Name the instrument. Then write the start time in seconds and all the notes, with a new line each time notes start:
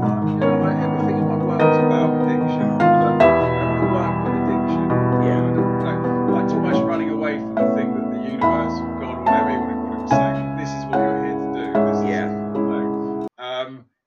felt piano
0.02 G#2
0.22 D#3
0.41 B3 C#4 A#4 C#5
0.62 D#3
0.81 B3
1.00 G#2
1.20 D#3
1.40 B3
1.59 D#3 D#4 A#4 B4 D#5
1.80 B3
2.01 D#3
2.20 B3
2.41 D#3
2.60 G#2
2.80 D#3 F4 F5
3.00 B3
3.20 E2 E4 G4 B4 E5
3.40 B2
3.60 E3
3.82 G3
4.04 E3
4.26 B3
4.48 G3
4.69 E3
4.90 B2
5.12 B3
5.35 E3
5.58 G3
5.81 E3
6.04 B3
6.28 G3
6.51 E3
6.71 A1 A2 E4 C#5
7.57 A3 B3 C#4 B4 C#5 E5
8.41 E2 E5 B5
9.26 A3 B3 C#4 C#5 E5 A5
10.11 C#2 C#3 C#5 E5 G#5
10.93 G#3 C#4 E4 C#5 F#5
11.75 G#2 G#4 C#5 E5
12.55 G#3 C#4 E4